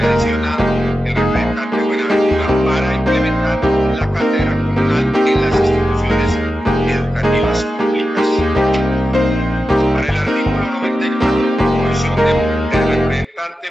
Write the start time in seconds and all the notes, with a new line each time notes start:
Already playing: F1
0.02 G#3 A#3 D#4 A#4
0.21 D#2
0.58 F1 G#3 A#3 D#4 G4
1.16 G#3 A#3 D#4 G#4
1.35 A#1
1.72 G#3 A#3 D#4 G4
2.10 G#3 A#3 D#4 G4
2.31 D#2
2.48 C2 A#3 C4 D#4 G4
3.06 A#3 C4 D#4 C5
3.25 A#1
3.62 C2 A#3 C4 D#4 G4
4.01 G1
4.20 A#3 C4 D#4 A#4
4.39 G1
4.76 A#3 C4 D#4 G4
4.96 C2
5.14 A#3 C4 D#4 G4
5.35 G1
5.51 F1 G#3 A#3 D#4 G4
6.09 G#3 A#3 D#4 A#4
6.28 D#2
6.65 F1 G#3 A#3 D#4 G4
7.23 G#3 A#3 D#4 G#4
7.42 A#1
7.79 G#3 A#3 D#4 G4
8.17 G#3 A#3 D#4 G4
8.38 D#2
8.55 C2 A#3 C4 D#4 G4
9.13 A#3 C4 D#4 C5
9.32 A#1
9.69 C2 A#3 C4 D#4 G4
10.08 G1
10.27 A#3 C4 D#4 A#4
10.46 G1
10.82 A#3 C4 D#4 G4
11.20 C2 A#3 C4 D#4 G4
11.58 F1 G#3 A#3 D#4 G4
12.17 G#3 A#3 D#4 A#4
12.36 D#2
12.72 F1 G#3 A#3 D#4 G4